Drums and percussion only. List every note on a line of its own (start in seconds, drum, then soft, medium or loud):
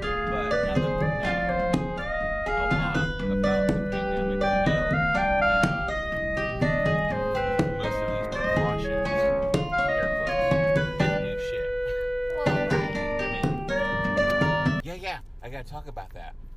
0.03 high conga soft
0.28 high conga soft
0.52 high conga soft
0.76 high conga medium
1.00 high conga medium
1.25 high conga soft
1.49 high conga soft
1.74 high conga medium
1.98 high conga soft
2.22 high conga soft
2.46 high conga soft
2.71 high conga medium
2.95 high conga medium
3.20 high conga soft
3.44 high conga soft
3.69 high conga medium
3.93 high conga soft
4.17 high conga soft
4.42 high conga soft
4.66 high conga medium
4.91 high conga medium
5.15 high conga soft
5.39 high conga soft
5.63 high conga medium
5.88 high conga soft
6.12 high conga soft
6.37 high conga soft
6.61 high conga medium
6.86 high conga medium
7.10 high conga soft
7.35 high conga soft
7.59 high conga medium
7.84 high conga soft
8.08 high conga soft
8.31 high conga soft
8.56 high conga medium
9.05 high conga soft
9.30 high conga soft
9.54 high conga medium
9.79 high conga soft
10.03 high conga soft
10.27 high conga soft
10.51 high conga medium
10.76 high conga medium
11.00 high conga medium
12.47 high conga medium
12.71 high conga loud
12.95 high conga soft
13.19 high conga soft
13.43 high conga medium
13.68 high conga soft
13.92 high conga soft
14.17 high conga soft
14.41 high conga medium
14.66 high conga medium